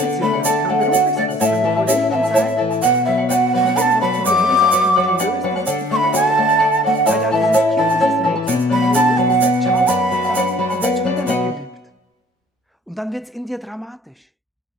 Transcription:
Already playing: D3 A4 D5 F#5
0.09 shaker
0.21 A3 A4 D5 F#5 B5
0.33 D5 F#5
0.44 A4 D5 F#5 A5, shaker
0.69 A3 A4 D5 F#5
0.81 D5 F#5, shaker
0.91 F#4 A4 D5 F#5, shaker
1.06 shaker
1.15 A3 A4 D5 F#5
1.28 D5 F#5, shaker
1.40 A2 E4 A4 C#5 E5 F#5 A5, shaker
1.45 E5
1.53 shaker
1.64 E3 E4 A4 E5 A5
1.77 E4 A4 A5
1.86 C#4 E4 A4 C#5 E5 A5, shaker
2.11 E3 E4 A4 E5 F#5 A5
2.15 E5
2.23 E4 A4 A5, shaker
2.34 A3 E4 A4 C#5 E5 A5, shaker
2.47 shaker
2.57 E3 E4 A4 E5 A5
2.71 E4 A4 A5, shaker
2.82 B2 B4 D5 F#5, shaker
2.94 shaker
3.05 F#3 B4 D5 E5 F#5
3.11 E5
3.18 D5 F#5
3.29 F#4 B4 D5 F#5 G5, shaker
3.34 F#5
3.53 F#3 B4 D5 F#5
3.65 D5 F#5, shaker
3.76 D4 B4 D5 F#5 A5 B5, shaker
3.81 A5
3.90 shaker
4.01 F#3 B4 D5 F#5 B5
4.12 D5 F#5, shaker
4.25 F#2 B4 D5 F#5 D6, shaker
4.37 shaker
4.48 F#3 B4 D5 F#5
4.60 D5 F#5
4.71 F#4 B4 D5 F#5, shaker
4.84 shaker
4.96 F#3 B4 D5 F#5
5.08 D5 F#5
5.19 D4 B4 D5 F#5, shaker
5.43 F#3 B4 D5 F#5
5.56 D5 F#5
5.66 D3 A4 D5 F#5, shaker
5.79 shaker
5.89 A3 A4 D5 F#5 C#6
5.96 B5
6.02 D5 F#5
6.12 F#4 A4 D5 F#5 A5, shaker
6.36 A3 A4 D5 F#5
6.48 D5 F#5, shaker
6.59 D4 A4 D5 F#5
6.72 shaker
6.83 A3 A4 D5 F#5
6.94 D5 F#5, shaker
7.06 A2 E4 A4 C#5 E5 A5, shaker
7.31 E3 E4 A4 E5 A5
7.42 E4 A4 A5
7.53 E4 A4 C#5 E5 A5, shaker
7.77 E3 E4 A4 E5 A5 B5
7.89 E4 A4 A5, shaker
8.00 C#4 E4 A4 C#5 E5 A5
8.24 E3 E4 A4 E5 A5
8.36 E4 A4 A5
8.47 B2 B4 D5 F#5, shaker
8.59 shaker
8.69 F#3 B4 D5 F#5 B5
8.75 B5
8.82 D5 F#5
8.94 D4 B4 D5 F#5 A5 B5, shaker
9.02 A5
9.17 F#3 B4 D5 F#5
9.22 F#5
9.30 D5 F#5, shaker
9.41 B3 B4 D5 F#5, shaker
9.53 shaker
9.64 F#3 B4 D5 F#5
9.76 D5 F#5, shaker
9.87 F#2 B4 D5 F#5 B5, shaker
10.11 F#3 B4 D5 F#5, shaker
10.23 D5 F#5, shaker
10.35 D4 B4 D5 F#5, shaker
10.47 shaker
10.59 F#3 B4 D5 F#5
10.70 D5 F#5, shaker
10.82 B3 B4 D5 F#5, shaker
11.05 F#3 B4 D5 F#5
11.17 D5 F#5, shaker
11.26 B2 F#3 B3 F#4 B4 D#5 F#5 B5, shaker

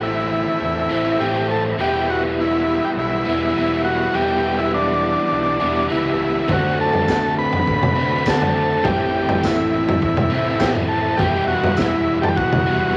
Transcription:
Already playing: A1 A2 E3 A3 C4 E4 A4 E5 G5 A5
0.03 E4
0.61 E2
0.89 A1 A2 E3 A3 C4 E4
1.20 A1 A2 E3 A3 C4 E4 G4
1.51 A4
1.78 E1 E3 G3 B3 E4 G4 F#5 B5
2.10 F#4
2.41 E4
2.85 G4
2.97 B1 E4
3.25 E1 E3 G3 B3 E4
3.55 E1 E3 G3 B3 E4
3.85 F#4
4.14 E1 E3 G3 B3 E4 G4 A5
4.59 E4
4.74 D4
5.32 B1
5.60 E1 E3 G3 B3 E4
5.89 C#2 E3 G3 B3 E4
6.48 D2 D3 A3 C4 F#4 A4 D5 A5, kick, floor tom
6.53 F#4
6.81 A4
6.93 floor tom
7.08 kick, snare, tambourine
7.39 B4
7.53 floor tom
7.67 A1, kick
7.83 floor tom, mid tom
7.95 D2 D3 A3 C4 F#4
8.26 D2 D3 A3 C4 F#4 A4, kick, snare, tambourine
8.42 floor tom
8.83 A1 A2 E3 A3 C4 E4 G4 E5 G5, kick, floor tom
9.29 floor tom
9.43 E4, kick, snare, tambourine
9.89 floor tom
10.02 E2, kick
10.17 floor tom, mid tom
10.30 A1 A2 E3 A3 C4 E4
10.60 A1 A2 E3 A3 C4 E4 G4, kick, snare, tambourine
10.75 floor tom
10.89 A4
11.17 E1 E3 G3 B3 E4 G4 E5 F#5 B5, kick, floor tom
11.48 F#4
11.64 floor tom
11.77 E4, kick, snare, tambourine
12.22 G4 A4, floor tom
12.28 G4
12.36 B1 F#4, kick
12.53 floor tom, mid tom
12.66 E1 E3 G3 B3 E4

